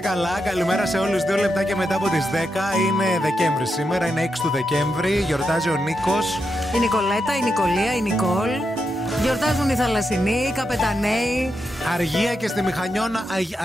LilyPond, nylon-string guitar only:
\new Staff \with { instrumentName = "Nylon-string guitar" } { \time 2/4 \key b \minor \tempo 4 = 89 fis,4 <cis ais fis'>4 | g,4 <b d' g'>4 | a,4 <cis' e' a'>4 | b,4 <d' fis' b'>4 |
fis,4 <cis' fis' ais'>4 | g,4 <d' g' b'>4 | a,4 <cis' e' a'>4 | b,4 <d' fis' b'>4 |
e8 <e' g' b'>8 b,8 <e' g' b'>8 | b,8 <b d' fis'>8 fis,8 <b d' fis'>8 | }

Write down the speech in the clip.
καλά. Καλημέρα σε όλους. Δύο λεπτά και μετά από τις 10 είναι Δεκέμβρη σήμερα. Είναι 6 του Δεκέμβρη. Γιορτάζει ο Νίκος. Η Νικολέτα, η Νικολία, η Νικόλ. Γιορτάζουν οι θαλασσινοί, οι καπεταναίοι. Αργία και στη Μηχανιώνα, α-